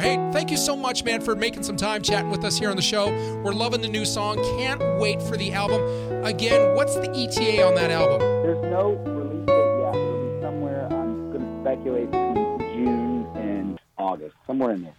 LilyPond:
\new Staff \with { instrumentName = "Nylon-string guitar" } { \time 3/4 \key a \major \tempo 4 = 66 << { fis'4 e'4 gis'4 | a'4. b'8 cis''4 | b'4 cis''4 a'16 cis''16 b'16 cis''16 | b'4. cis''8 b'4 |
e'4~ e'16 fis'16 gis'16 a'16 gis'4 | } \\ { e8 <a cis'>8 <a cis'>8 <a cis'>8 e8 <gis b>8 | a,8 a8 cis'8 a8 e8 a8 | a,8 fis'8 d'8 fis'8 a8 fis'8 | gis,8 eis'8 d'8 eis'8 d8 eis'8 |
e,8 a8 cis'8 a8 e,8 <b e'>8 | } >> }